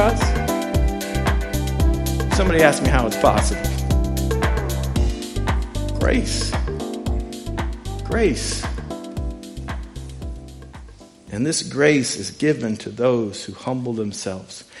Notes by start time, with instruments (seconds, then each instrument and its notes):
Already playing: fingered electric bass G1, reed electric piano A3 B3 D4, string section G4 G5
0.09 muted clean electric guitar stroke, cross-stick, closed hi-hat, shaker
0.21 clean electric guitar F4 G4 B4 F5, kick, clap, closed hi-hat, shaker
0.35 fingered electric bass D2, cross-stick, clap, closed hi-hat, shaker
0.48 reed electric piano G3 B3 D4 E4, clean electric guitar E4 B4 C5 D5, open hi-hat, shaker
0.62 closed hi-hat, shaker
0.73 fingered electric bass C2, reed electric piano G3 D4 E4, kick, closed hi-hat, shaker
0.88 closed hi-hat, shaker
1.01 clean electric guitar E4 B4 C5 D5, open hi-hat, shaker
1.15 fingered electric bass C2, analog synth lead G4, closed hi-hat, shaker
1.27 kick, clap, closed hi-hat, shaker
1.41 clean electric guitar E4 B4 C5 D5, closed hi-hat, shaker
1.53 fingered electric bass C2, analog synth lead D4, open hi-hat, shaker
1.67 muted clean electric guitar stroke, closed hi-hat, shaker
1.79 reed electric piano G3 D4 E4, analog synth lead E4, kick, closed hi-hat, shaker
1.94 fingered electric bass C2, closed hi-hat, shaker
2.06 muted clean electric guitar stroke, open hi-hat, shaker
2.19 muted clean electric guitar stroke, cross-stick, closed hi-hat, shaker
2.32 clean electric guitar E4 B4 C5 E5, kick, clap, closed hi-hat, shaker
2.46 fingered electric bass G1, cross-stick, shaker
2.59 reed electric piano G3 B3 D4 E4, analog synth lead G4, open hi-hat, shaker
2.73 closed hi-hat, shaker
2.84 fingered electric bass C2, reed electric piano G3 D4 E4, kick, closed hi-hat, shaker
2.99 closed hi-hat, shaker
3.11 clean electric guitar E4 B4 C5 E5, analog synth lead G4, open hi-hat, shaker
3.25 fingered electric bass C2, closed hi-hat, shaker
3.38 kick, clap, closed hi-hat, shaker
3.51 clean electric guitar E4 B4 C5 E5, closed hi-hat, shaker
3.64 fingered electric bass C2, open hi-hat, shaker
3.78 muted clean electric guitar stroke, closed hi-hat, shaker
3.90 reed electric piano G3 D4 E4, kick, closed hi-hat, shaker
4.04 fingered electric bass C2, closed hi-hat, shaker
4.16 muted clean electric guitar stroke, open hi-hat, shaker
4.30 analog synth lead A4, muted clean electric guitar stroke, cross-stick, closed hi-hat, shaker
4.43 clean electric guitar E4 B4 C5 D5, kick, clap, closed hi-hat, shaker
4.57 fingered electric bass C2, cross-stick, clap, closed hi-hat, shaker
4.70 open hi-hat, shaker
4.83 closed hi-hat, shaker
4.95 fingered electric bass G1, reed electric piano A3 B3 D4 F4, kick, closed hi-hat, crash
5.10 closed hi-hat
5.22 open hi-hat
5.36 fingered electric bass G1, analog synth lead G4, closed hi-hat
5.48 kick, clap, closed hi-hat
5.62 closed hi-hat
5.75 fingered electric bass G1, analog synth lead D4, open hi-hat
5.89 closed hi-hat
6.00 reed electric piano A3 B3 D4 E4, kick, closed hi-hat
6.15 fingered electric bass G1, closed hi-hat
6.27 open hi-hat
6.41 cross-stick, closed hi-hat
6.53 kick, clap, closed hi-hat
6.67 fingered electric bass D2, analog synth lead G4, cross-stick
6.80 reed electric piano A3 B3 D4 F4, analog synth lead G4, open hi-hat
6.94 closed hi-hat
7.06 fingered electric bass G1, reed electric piano A3 B3 D4 F4, kick, closed hi-hat
7.20 closed hi-hat
7.33 open hi-hat
7.46 fingered electric bass G1, analog synth lead E4, closed hi-hat
7.59 kick, clap, closed hi-hat
7.73 closed hi-hat
7.85 fingered electric bass G1, analog synth lead G4, open hi-hat
7.99 closed hi-hat
8.11 reed electric piano A3 B3 D4 E4, kick, closed hi-hat
8.26 fingered electric bass G1, closed hi-hat
8.38 open hi-hat
8.52 cross-stick, closed hi-hat
8.64 kick, clap, closed hi-hat
8.78 fingered electric bass D2, cross-stick, clap, closed hi-hat
8.90 reed electric piano G3 B3 D4 E4, open hi-hat
9.04 closed hi-hat
9.16 fingered electric bass C2, reed electric piano G3 B3 D4 E4, kick, closed hi-hat
9.31 closed hi-hat
9.43 open hi-hat
9.57 fingered electric bass C2, closed hi-hat
9.69 kick, clap, closed hi-hat
9.83 closed hi-hat
9.96 fingered electric bass C2, open hi-hat
10.09 closed hi-hat
10.21 reed electric piano G3 B3 D4 E4, kick, closed hi-hat
10.36 fingered electric bass C2, closed hi-hat
10.48 open hi-hat
10.62 cross-stick, closed hi-hat
10.74 kick, clap, closed hi-hat
10.88 fingered electric bass G1, cross-stick
11.00 reed electric piano G3 B3 D4 E4, open hi-hat
11.15 closed hi-hat
11.26 fingered electric bass C2, reed electric piano G3 B3 D4 E4, kick, closed hi-hat
11.41 closed hi-hat
11.53 open hi-hat
11.67 fingered electric bass C2, closed hi-hat
11.80 kick, clap, closed hi-hat
11.94 closed hi-hat
12.06 fingered electric bass C2, open hi-hat
12.20 closed hi-hat
12.31 reed electric piano G3 B3 D4 E4, kick, closed hi-hat
12.46 fingered electric bass C2, closed hi-hat
12.58 open hi-hat
12.72 cross-stick, closed hi-hat
12.84 kick, clap, closed hi-hat
12.98 fingered electric bass C2, cross-stick, clap, closed hi-hat
13.11 open hi-hat
13.25 closed hi-hat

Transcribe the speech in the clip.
us? Somebody asked me how it's possible. Grace. Grace. And this grace is given to those who humble themselves